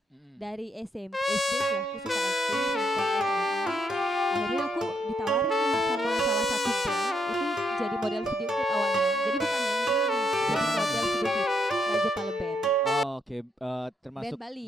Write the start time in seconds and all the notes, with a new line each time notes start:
1.14 C#5
1.60 C#4
2.06 E4 B4
2.52 C#4
2.76 A4
2.98 G4
3.21 D4 G4
3.67 E4 F4
3.89 F4 G4
4.35 F4
4.58 D5
4.81 A4
5.27 C#4
5.51 A4
5.73 E4
5.98 B4
6.19 C#4
6.65 G4
6.88 D4 G4
7.12 F4
7.34 F4
7.57 G4
8.02 F4
8.26 D5
8.49 A4 C#5
8.94 C#4
9.40 E4 B4
9.87 C#4
10.09 A4
10.33 G4
10.55 D4 E5
10.78 D5
11.02 F4
11.24 G4 C#5
11.47 B4
11.70 F4 D5
11.94 D5
12.17 A4
12.63 C#4
12.87 A4